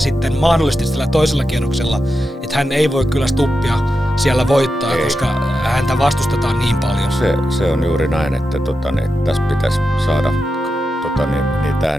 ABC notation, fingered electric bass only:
X:1
M:4/4
L:1/8
Q:"Swing 16ths" 1/4=81
K:Gm
V:1 name="Fingered electric bass" clef=bass
G,,,2 C,,2 C,, C,, z2 | G,,,4 z2 C,, G,,,- | G,,,2 C,,6 | G,,,4 z2 C,, G,,, |]